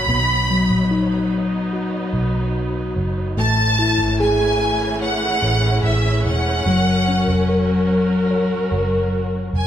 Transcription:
0.00 3.34 F#3 medium
0.00 0.11 C#5 medium
0.00 1.29 B5 loud
0.08 0.66 B1 loud
0.08 3.34 B3 medium
0.08 3.35 B3 medium
0.08 3.34 D#4 medium
0.50 2.10 F#3 medium
0.70 2.10 A#1 medium
0.91 2.51 D#4 medium
1.73 3.33 F#4 medium
2.13 2.92 B1 medium
2.96 3.34 F#1 medium
3.37 3.95 A1 medium
3.37 6.63 E3 medium
3.37 6.62 A3 medium
3.37 6.63 A3 medium
3.37 9.67 C#4 medium
3.37 4.16 A5 loud
3.79 5.39 E4 medium
3.98 5.38 G#1 medium
4.20 5.80 G#4 medium
4.20 4.98 G#5 loud
5.02 6.62 C#5 medium
5.02 5.80 F#5 loud
5.42 5.81 A1 medium
5.83 6.22 A1 medium
5.83 6.22 E5 medium
6.24 6.63 E1 medium
6.24 7.90 F#5 loud
6.66 7.24 F#1 medium
6.66 9.67 F#3 medium
6.66 9.67 F#4 medium
6.66 9.67 A#4 medium
7.08 8.68 C#4 medium
7.28 8.68 F1 medium
7.49 9.09 A#4 medium
8.31 9.67 C#5 medium
8.72 9.50 F#1 medium
9.53 9.67 F1 medium
9.53 9.67 G#5 medium

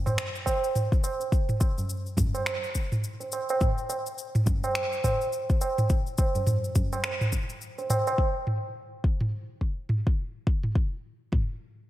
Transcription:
0.06 mid tom medium
0.06 tabla na medium
0.06 tabla tin soft
0.06 shaker soft
0.18 finger snap medium
0.18 shaker soft
0.35 shaker soft
0.46 kick medium
0.46 tabla na medium
0.46 shaker medium
0.64 shaker soft
0.75 mid tom medium
0.75 shaker soft
0.92 kick loud
0.92 shaker soft
1.04 tabla na medium
1.04 shaker medium
1.20 tabla tin soft
1.20 shaker soft
1.32 kick loud
1.32 shaker soft
1.49 mid tom medium
1.49 shaker soft
1.60 kick loud
1.60 tabla na medium
1.60 tabla tin medium
1.60 shaker medium
1.78 tabla ge medium
1.78 shaker soft
1.89 shaker soft
2.06 shaker soft
2.17 kick loud
2.17 mid tom medium
2.17 tabla ge loud
2.17 shaker medium
2.34 tabla na medium
2.34 tabla tin soft
2.34 shaker soft
2.46 finger snap medium
2.46 tabla tin medium
2.46 shaker soft
2.64 shaker soft
2.75 kick medium
2.75 shaker medium
2.92 mid tom medium
2.92 shaker soft
3.04 shaker soft
3.20 tabla tin medium
3.20 shaker soft
3.32 tabla na medium
3.32 tabla tin soft
3.32 shaker medium
3.49 tabla na medium
3.49 shaker soft
3.61 kick loud
3.61 mid tom medium
3.61 shaker soft
3.78 shaker soft
3.89 tabla na medium
3.89 tabla tin soft
3.89 shaker medium
4.06 shaker soft
4.18 shaker soft
4.35 mid tom medium
4.35 shaker soft
4.46 kick loud
4.46 tabla ge medium
4.46 shaker medium
4.64 tabla na medium
4.64 tabla tin soft
4.64 shaker soft
4.75 finger snap medium
4.75 shaker soft
4.93 shaker soft
5.04 kick medium
5.04 mid tom medium
5.04 tabla na medium
5.04 shaker medium
5.21 shaker soft
5.33 shaker soft
5.50 kick loud
5.50 shaker soft
5.61 tabla na medium
5.61 shaker medium
5.78 mid tom medium
5.78 tabla tin medium
5.78 shaker soft
5.90 kick loud
5.90 shaker soft
6.07 shaker soft
6.18 kick loud
6.18 tabla na medium
6.18 tabla tin soft
6.18 shaker medium
6.35 tabla ge medium
6.35 shaker soft
6.47 mid tom medium
6.47 shaker soft
6.64 shaker soft
6.75 kick loud
6.75 tabla ge medium
6.75 shaker medium
6.93 tabla na medium
6.93 tabla tin medium
6.93 shaker soft
7.04 finger snap medium
7.04 tabla tin medium
7.04 shaker soft
7.21 mid tom medium
7.21 shaker soft
7.32 kick medium
7.32 shaker medium
7.50 shaker soft
7.61 shaker soft
7.78 tabla tin medium
7.78 shaker soft
7.90 mid tom medium
7.90 tabla na medium
7.90 tabla tin soft
7.90 shaker medium
8.07 tabla na medium
8.07 shaker soft
8.18 kick loud
8.47 mid tom medium
9.04 kick medium
9.21 mid tom medium
9.61 kick soft
9.89 mid tom medium
10.07 kick medium
10.47 kick loud
10.63 mid tom medium
10.75 kick medium
11.32 kick loud
11.32 mid tom medium

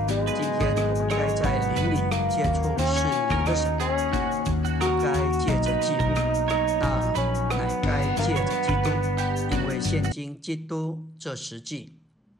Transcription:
0.00 0.29 G#1 loud
0.07 0.73 G#2 medium
0.07 0.75 F#3 medium
0.07 1.06 G#3 loud
0.07 0.75 B3 medium
0.07 0.76 D#4 medium
0.07 closed hi-hat medium
0.07 shaker medium
0.27 0.42 B4 medium
0.27 shaker medium
0.42 closed hi-hat soft
0.42 shaker soft
0.60 1.39 G#1 loud
0.60 0.75 G#4 medium
0.60 kick loud
0.60 shaker medium
0.74 1.41 G#2 medium
0.74 1.43 F#3 medium
0.74 1.43 B3 medium
0.74 1.44 D#4 medium
0.74 cross-stick medium
0.74 closed hi-hat medium
0.74 shaker medium
0.95 shaker soft
1.10 1.42 G#3 loud
1.10 1.59 C#5 medium
1.10 cross-stick medium
1.10 closed hi-hat medium
1.10 shaker medium
1.29 shaker medium
1.43 1.71 G#1 loud
1.43 2.44 G#2 medium
1.43 2.76 F#3 medium
1.43 2.08 B3 loud
1.43 2.45 D#4 medium
1.43 kick loud
1.43 closed hi-hat medium
1.43 shaker medium
1.62 shaker medium
1.76 2.31 F#1 loud
1.76 1.95 B4 medium
1.76 closed hi-hat medium
1.76 shaker medium
1.95 shaker soft
2.12 2.75 A#3 loud
2.12 cross-stick loud
2.12 closed hi-hat medium
2.12 shaker medium
2.30 shaker medium
2.44 2.71 D#2 loud
2.44 2.76 A#3 soft
2.44 2.78 C#4 soft
2.44 2.78 F#4 medium
2.44 kick medium
2.44 closed hi-hat medium
2.44 shaker medium
2.63 shaker medium
2.76 3.05 D#2 loud
2.76 4.11 D#3 medium
2.76 4.12 A#3 medium
2.76 3.49 C#4 loud
2.76 4.13 C#4 medium
2.76 4.15 F#4 loud
2.76 closed hi-hat medium
2.76 shaker medium
2.96 3.11 C#5 medium
2.96 shaker medium
3.12 closed hi-hat soft
3.12 shaker soft
3.30 4.28 D#2 loud
3.30 3.45 A#4 medium
3.30 kick loud
3.30 cross-stick loud
3.30 shaker soft
3.46 3.80 D#4 loud
3.46 cross-stick medium
3.46 closed hi-hat medium
3.46 shaker medium
3.65 shaker soft
3.80 4.51 C#4 loud
3.80 4.11 G#4 medium
3.80 closed hi-hat medium
3.80 shaker medium
3.98 shaker medium
4.12 5.47 D#3 medium
4.12 5.48 A#3 medium
4.12 5.48 C#4 medium
4.12 4.30 F#4 medium
4.12 7.65 F#4 medium
4.12 kick loud
4.12 closed hi-hat medium
4.12 shaker medium
4.32 shaker soft
4.46 5.01 D#2 loud
4.46 kick medium
4.46 closed hi-hat medium
4.46 shaker medium
4.65 4.79 F#4 medium
4.65 shaker medium
4.80 5.50 F#4 loud
4.80 5.30 A#4 medium
4.80 cross-stick medium
4.80 closed hi-hat medium
4.80 shaker medium
5.00 shaker medium
5.14 5.41 D#2 loud
5.14 closed hi-hat soft
5.14 shaker medium
5.33 shaker medium
5.47 5.75 B1 loud
5.47 6.13 B2 medium
5.47 6.15 F#3 medium
5.47 6.15 A#3 medium
5.47 6.15 D#4 medium
5.47 6.49 D#4 loud
5.47 kick loud
5.47 closed hi-hat medium
5.47 shaker medium
5.66 5.81 B4 medium
5.66 shaker medium
5.81 closed hi-hat soft
5.81 shaker soft
5.99 6.79 B1 loud
5.99 6.14 A#4 medium
5.99 kick loud
5.99 shaker medium
6.14 6.82 B2 medium
6.14 6.82 F#3 medium
6.14 6.83 A#3 medium
6.14 6.82 D#4 medium
6.14 cross-stick medium
6.14 closed hi-hat medium
6.14 shaker medium
6.34 shaker medium
6.48 7.13 D#4 loud
6.48 6.97 C#5 medium
6.48 cross-stick medium
6.48 closed hi-hat medium
6.48 shaker medium
6.68 shaker medium
6.83 7.10 A#1 loud
6.83 7.85 F#3 medium
6.83 7.82 D#4 medium
6.83 kick loud
6.83 closed hi-hat medium
6.83 shaker medium
7.01 shaker soft
7.15 7.70 A#1 loud
7.15 7.52 C#4 medium
7.15 7.33 B4 medium
7.15 closed hi-hat medium
7.15 shaker medium
7.35 shaker soft
7.50 8.18 B3 loud
7.50 cross-stick medium
7.50 closed hi-hat medium
7.50 shaker medium
7.69 shaker medium
7.82 8.10 G1 loud
7.82 8.16 F#3 soft
7.82 8.16 B3 soft
7.82 8.17 D4 soft
7.82 kick loud
7.82 crash medium
8.02 shaker medium
8.16 8.44 G1 loud
8.16 8.82 G2 medium
8.16 8.87 F#3 medium
8.16 8.85 B3 medium
8.16 9.90 B3 loud
8.16 8.85 D4 medium
8.16 closed hi-hat medium
8.16 shaker medium
8.36 8.50 C#5 medium
8.36 shaker medium
8.50 closed hi-hat soft
8.50 shaker soft
8.68 9.66 G1 loud
8.68 8.83 B4 medium
8.68 kick loud
8.68 shaker soft
8.84 9.51 G2 medium
8.84 9.52 B3 medium
8.84 9.52 D4 medium
8.84 cross-stick medium
8.84 closed hi-hat medium
8.84 shaker medium
9.03 shaker medium
9.18 9.50 G4 medium
9.18 closed hi-hat medium
9.18 shaker medium
9.36 shaker medium
9.51 10.12 F#3 loud
9.51 10.12 B3 loud
9.51 10.12 D4 loud
9.51 9.69 F#4 medium
9.51 kick loud
9.51 closed hi-hat medium
9.51 shaker medium
9.70 shaker medium
9.84 10.12 G1 loud
9.84 closed hi-hat medium
9.84 shaker medium
10.04 10.12 F#4 medium
10.04 shaker medium

